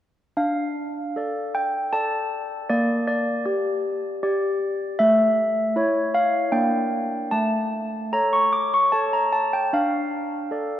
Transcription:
handbells
0.37 D4 F5
1.16 A4 D5
1.55 G5
1.93 A4 D5 A5
2.69 A#3 D5
3.08 D5
3.46 G4 D5
4.23 G4 D5
4.99 A3 E5
5.76 E4 C#5
6.14 F5
6.52 A#3 D4 D5 G5
7.31 A3 A5
8.13 A4 C#5 A#5
8.33 C#6
8.53 D6
8.74 C#6
8.92 A4 C#5 A5
9.13 A#5
9.33 A5
9.53 G5
9.73 D4 F5
10.51 A4 D5

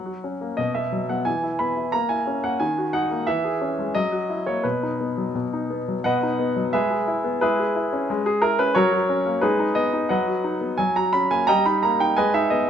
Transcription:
grand piano
Already playing: F#3 F#5
0.06 F#4
0.24 C#4
0.41 A#3
0.57 B2 D#5
0.74 B3 E5
0.92 F#3
1.09 B3 F#5
1.25 E3 G#5
1.43 E4
1.59 B3 B5
1.77 E4
1.92 A#3 A#5
2.09 E4 G#5
2.27 C#4
2.44 A#3 F#5
2.60 D#3 G#5
2.78 F#4
2.93 D#4 F#5
3.11 A#3
3.27 E3 E5
3.44 G#4
3.61 C#4
3.79 G#3
3.95 F#3 D#5
4.12 F#4
4.29 E4
4.46 A#3 C#5
4.63 B2 B4
4.83 D#4
5.01 B3
5.18 F#3
5.35 B2
5.53 D#4
5.70 B3
5.88 F#3
6.04 B2 B4 D#5 F#5
6.23 D#4
6.39 B3
6.56 F#3
6.73 G#3 G#4 B4 E5
6.91 G#4
7.08 E4
7.24 B3
7.41 G#3 E4 G#4 B4
7.59 G#4
7.76 E4
7.93 C#4
8.10 G#3
8.26 G#4
8.42 E4 A#4
8.59 C#4 B4
8.75 F#3 F#4 A#4 C#5
8.92 F#4
9.09 C#4
9.26 A#3
9.41 G#3 D#4 G#4 B4
9.59 D#4
9.75 B3 D#5
9.93 D#4
10.09 F#3 B4 D#5 F#5
10.27 F#4
10.44 D#4
10.61 B3
10.78 F#3 G#5
10.96 F#4 A#5
11.13 C#4 B5
11.31 A#3 G#5
11.47 G3 D#5 G5 A#5
11.66 D#4 B5
11.83 A#3 A#5
12.00 D#4 G5
12.17 G#3 B4 D#5 G#5
12.34 D#4 E5
12.50 B3 D#5

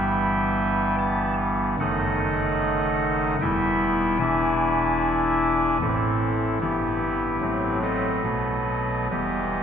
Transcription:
pipe organ
Already playing: G1 G2 E3 G3 B3 B4 E5 G5
0.99 A5
1.80 F#1 F#2 D#3 A3 D#4 A4 D#5 F#5
3.41 E1 E2 G3 B3 E4 B4 E5 G5
4.19 E1 E2 E3 D4 E4 D5 E5 G#5
5.81 A1 A2 E3 C4 E4 A4
5.88 B4
5.95 A4
6.61 G1 G2 E3 B3 E4 G4 B4
7.41 A1 A2 F#3 A3 C4
7.82 A4 B4 D#5
8.24 B1 B2 F#3 A3 B3
9.10 E1 E2 E3 G3 B3 G4 B4 D#5

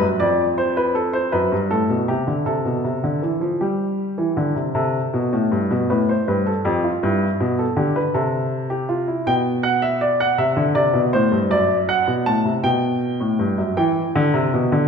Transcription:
grand piano
0.01 F#2
0.20 F2 D5
0.58 C5
0.77 B4
0.95 A4
1.13 C5
1.32 F#2 B4
1.52 G2
1.71 A2 A4
1.90 B2
2.08 C3 G4
2.27 D3
2.46 C3 A4
2.65 B2
2.84 C3
3.04 D3
3.22 E3
3.41 F3
3.61 G3 G4
4.18 E3
4.37 D3
4.56 C3
4.75 C3 A4
5.14 B2
5.33 A2
5.52 G2
5.71 B2
5.90 A2 B4
6.09 C5
6.28 G2 B4
6.46 A4
6.65 F2 G4
6.84 F4
7.03 G2 E4
7.40 B2
7.59 A4
7.77 D3 G4
7.96 B4
8.14 C3 A4
8.70 G4
8.89 F4
9.08 E4
9.27 B2 G5
9.63 F#5
9.82 E5
10.01 D5
10.20 F#5
10.38 C3 E5
10.57 D3
10.75 C3 D5
10.94 B2
11.13 A2 C5
11.32 G2
11.51 F#2 D5
11.89 F#5
12.07 B2
12.26 A2 A5
12.45 C3
12.64 B2 G5
13.20 A2
13.39 G2
13.58 F#2
13.77 E3 G5
14.16 D3
14.34 C3
14.54 B2
14.72 D3

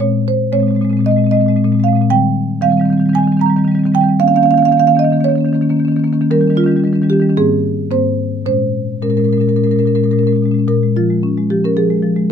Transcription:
marimba
0.00 A#2 G#3 C4 C#5
0.28 C5
0.52 A#2 G#3 C4 C#5
0.60 A#2 G#3 C4
0.67 A#2 G#3 C4
0.75 G#3 C4
0.81 A#2 G#3 C4
0.90 A#2 G#3 C4
0.97 A#2 G#3 C4
1.05 G#3 C4 D#5
1.09 A#2 C4
1.16 A#2 G#3 C4
1.24 A#2 G#3 C4
1.31 G#3 C4 D#5
1.36 A#2 G#3
1.41 C4
1.46 A#2 G#3 C4
1.55 A#2 G#3 C4
1.64 A#2 G#3 C4
1.72 A#2 G#3 C4
1.79 A#2 G#3 C4
1.84 C4 F5
1.88 G#3
1.92 A#2 C4
1.97 G#3
2.02 A#2 C4
2.10 D#3 G3 C4 G5
2.62 D#3 G3 C4 F5
2.70 D#3 G3 C4
2.77 D#3 G3 C4
2.86 G3 C4
2.90 D#3 C4
2.98 D#3 G3 C4
3.06 D#3 G3 C4
3.14 G3 C4 G#5
3.18 D#3
3.23 G3 C4
3.28 D#3
3.32 G3 C4
3.37 D#3 G3 C4
3.41 A#5
3.46 D#3 G3 C4
3.56 D#3 G3 C4
3.64 D#3 C4
3.68 G3 C4
3.75 D#3 G3
3.79 C4
3.84 D#3 G3 C4
3.92 D#3 G3 C4 G5
4.01 D#3 G3 C4
4.09 G3 C4
4.20 D#3 A#3 C#4 F5
4.27 D#3 A#3 C#4 F5
4.34 D#3 A#3 C#4 F5
4.42 D#3 A#3 C#4 F5
4.50 A#3 C#4 F5
4.54 D#3 C#4 F5
4.59 D#3 A#3
4.65 A#3 C#4 F5
4.72 D#3 C#4 F5
4.78 D#3 A#3 C#4 F5
4.87 D#3 A#3 C#4 F5
4.95 D#3 A#3 C#4 D#5
5.03 D#3 A#3 C#4
5.10 D#3 A#3 C#4
5.17 D#3 A#3 C#4
5.24 D#3 C#4 C#5
5.30 A#3 C#4
5.36 D#3 A#3
5.41 C#4
5.45 D#3 A#3 C#4
5.53 D#3 A#3 C#4
5.61 D#3 A#3 C#4
5.69 D#3 A#3 C#4
5.77 D#3 A#3 C#4
5.85 D#3 A#3 C#4
5.92 A#3 C#4
5.96 D#3 C#4
6.04 D#3 A#3 C#4
6.12 D#3 A#3 C#4
6.21 D#3 A#3 C#4
6.31 D#3 G3 C#4 A#4
6.39 D#3 G3 C#4
6.47 D#3 G3 C#4
6.55 D#3 C#4 F4
6.60 G3 C#4
6.66 D#3 G3
6.71 C#4
6.76 D#3 G3 C#4
6.84 D#3 G3 C#4
6.93 D#3 G3 C#4
7.02 D#3 G3 C#4
7.10 D#3 G3 C#4 G4
7.20 D#3 G3 C#4
7.30 D#3 C#4
7.37 G#2 A#3 C4 G#4
7.91 G#2 A#3 C4 C5
8.46 A#2 G#3 C#4 C5
9.02 A#2 G#3 C#4 A#4
9.10 A#2 G#3 C#4 A#4
9.17 A#2 G#3 C#4 A#4
9.24 G#3 C#4 A#4
9.29 A#2 C#4 A#4
9.33 G#3
9.38 A#2 G#3 C#4 A#4
9.48 A#2 G#3 C#4 A#4
9.56 A#2 G#3 C#4 A#4
9.64 A#2 G#3 C#4 A#4
9.71 G#3 C#4 A#4
9.76 A#2 G#3 C#4 A#4
9.86 A#2 G#3 C#4 A#4
9.95 A#2 G#3 C#4 A#4
10.03 A#2 G#3 C#4 A#4
10.11 A#2 G#3 C#4 A#4
10.18 G#3 C#4 A#4
10.23 A#2 C#4 A#4
10.28 G#3
10.33 A#2 G#3 C#4
10.42 A#2 G#3 C#4
10.51 A#2 G#3 C#4
10.59 C#4
10.68 A#2 A#4
10.83 G#3
10.96 F3 F4
11.10 G#3
11.23 C#4
11.37 G#3
11.50 F3 G4
11.64 C#4 A#4
11.77 F3 G#4
11.90 G#3
12.03 F3
12.16 G#3

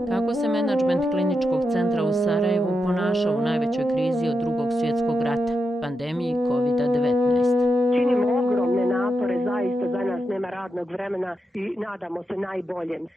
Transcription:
french horn
0.07 A#3
0.36 D4
0.66 C4
0.98 D4
1.32 C4
1.65 A#3
1.99 G#3
2.65 F#3
3.00 G#3
3.36 A#3
3.73 C4
4.14 A#3
6.16 B3

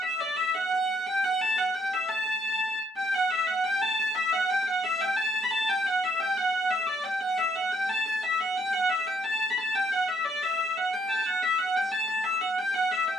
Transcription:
hurdy-gurdy
0.02 E5
0.20 D5
0.36 E5
0.55 F#5
0.72 F#5
1.06 G5
1.24 F#5
1.41 A5
1.58 F#5
1.74 G5
1.93 E5
2.09 A5
2.96 G5
3.14 F#5
3.30 E5
3.47 F#5
3.64 G5
3.81 A5
3.99 A5
4.15 E5
4.32 F#5
4.50 G5
4.62 G5
4.67 F#5
4.84 E5
5.01 G5
5.17 A5
5.43 B5
5.51 A5
5.69 G5
5.86 F#5
6.04 E5
6.20 G5
6.37 F#5
6.71 E5
6.83 D5 E5
7.04 G5
7.20 F#5
7.38 E5
7.55 F#5
7.72 G5
7.89 A5
8.05 A5
8.23 E5
8.40 F#5
8.57 G5
8.73 F#5
8.89 E5
9.07 G5
9.24 A5
9.50 B5
9.57 A5
9.75 G5
9.92 F#5
10.08 E5
10.24 D5
10.42 E5
10.77 F#5
10.93 G5
11.07 G5 A5
11.26 F#5
11.43 E5
11.59 F#5
11.76 G5
11.92 A5
12.08 A5
12.24 E5
12.41 F#5
12.58 G5
12.74 F#5
12.91 E5
13.08 G5

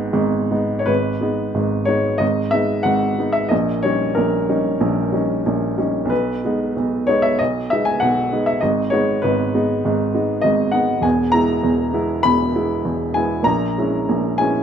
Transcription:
upright piano
Already playing: G#1 G#2 G#3 B3 D#4 G#4 G#5
0.13 G#1 G#2
0.51 G#3 B3 D#4
0.79 C#5
0.86 G#1 G#2 B4
1.21 G#3 B3 D#4
1.54 G#1 G#2
1.85 G#3 B3 D#4 C#5
2.18 G#1 G#2 D#5
2.51 G#3 B3 D#4 E5
2.83 G#1 G#2 F#5
3.19 G#3 B3 D#4
3.33 E5
3.49 A#1 A#2 D#5
3.83 G3 C#4 D#4 C#5
4.15 A#1 A#2 A#4
4.49 G3 C#4 D#4
4.80 A#1 A#2
5.12 G3 C#4 D#4
5.46 A#1 A#2
5.78 G3 C#4 D#4
6.05 B1
6.10 B2 B4
6.45 G#3 B3 D#4
6.76 B1 B2
7.07 G#3 B3 D#4 C#5
7.22 E5
7.39 B1 B2 D#5
7.70 G#3 B3 D#4 E5
7.85 G#5
8.00 B1 B2 F#5
8.32 G#3 B3 D#4
8.46 E5
8.61 G#1 G#2 D#5
8.90 G#3 B3 D#4 C#5
9.22 G#1 G#2 B4
9.54 G#3 B3 D#4
9.85 G#1 G#2
10.14 G#3 B3 D#4
10.41 G#1 G#2 D#5
10.72 G#3 B3 D#4 F#5
11.01 E1 E2 G#5
11.32 G#3 B3 E4 A#5
11.63 E1 E2
11.94 G#3 B3 E4
12.23 E1 E2 B5
12.56 G#3 B3 E4
12.85 E1 E2
13.14 G#3 B3 E4 G#5
13.42 A#1 A#2 A#5
13.78 G#3 C#4 E4
14.09 A#1 A#2
14.38 G#3 C#4 E4 G#5

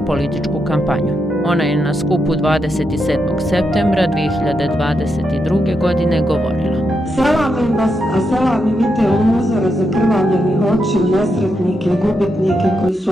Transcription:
grand piano
Already playing: G2 C4 D#4 C5 D5 D#5 F5 G5
0.00 G3
0.13 D2 D5
0.29 F3
0.43 G3 D4
0.58 D3
0.72 C5
0.88 F3
1.02 G3 D4
1.17 D3
1.30 F3 B4
1.45 D3
1.60 G3 D4
1.75 F3
2.03 D3
2.18 G3 D4
2.32 F3
2.45 C2
2.60 D#3
2.73 G3 D#4
2.88 G2
3.00 C5
3.15 D#3 D5
3.31 G3 D#4
3.45 G2
3.57 D#3 D#5
3.71 G2 F5
3.86 G3 D#4
4.00 D#3
4.12 G5
4.27 G2 F5
4.41 G3 D#4
4.55 D#3
4.68 D#2 D#5
4.83 D#3
4.97 G3 C4
5.11 C3
5.24 D5
5.39 D#3
5.54 G3 C4
5.67 C3
5.81 D#2 C5
5.95 D#3
6.10 G3 C4
6.23 C3
6.34 D#5
6.50 D#3
6.63 G3 C4
6.77 C3
6.84 F2
6.89 G5
7.05 D#3
7.19 G#3 C4
7.33 C3
7.61 D#3
7.73 G#3 C4 G#5
7.89 C3
8.01 D#3 A#5
8.14 C3
8.28 G#3 C4
8.42 D#3
8.70 C3
8.83 G#3 C4 G#5
8.97 D#3
9.09 G2 G5
9.26 F3
9.39 G#3 B3
9.53 D3
9.82 F3
9.94 G#3 B3 G#5
10.10 D3
10.23 F3 G5
10.38 D3
10.52 G#3 B3
10.67 F3
10.80 B5
10.95 D3
11.09 G#3 B3
11.23 F3
11.36 G#2
11.51 G3
11.66 G3 C4
11.79 D#3
11.91 D5
12.06 G3 D#5
12.21 G3 C4
12.36 D#3
12.49 G2 F5
12.64 G3 G5
12.80 G3 C4

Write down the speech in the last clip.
političku kampanju. Ona je na skupu 27. septembra 2022. godine govorila. Selamim vas, a selamim i te uzora za krvavljenih očiju, nesretnike i gubitnike koji su